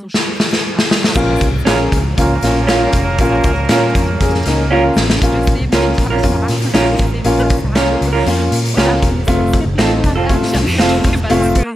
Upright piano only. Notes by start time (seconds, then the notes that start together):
1.15 A#3 C#4 F4
1.66 A#3 C#4 G#4
2.18 A#3 C#4 F4
2.42 A#3 C#4 F4
2.69 A#3 C#4 F4
3.20 A#3 C#4 F4
3.70 A#3 C#4 F4
4.21 A#3 C#4 G#4
4.46 A#3 C#4 D#4
4.71 A#3 C#4 F4
5.22 A#3 C#4 F4
5.72 A#3 C#4 F4
6.23 A#3 C#4 F4
6.74 A#3 C#4 F4
7.24 A#3 C#4 F4
7.76 A#3 C#4 F4
8.27 A#3 C#4 F4
8.77 A#3 C#4 F4
9.27 A3 C4 F4
9.78 A3 C4 D#4
10.29 A3 C4 F4
10.80 A3 C4 F4
11.29 A3 C4 F4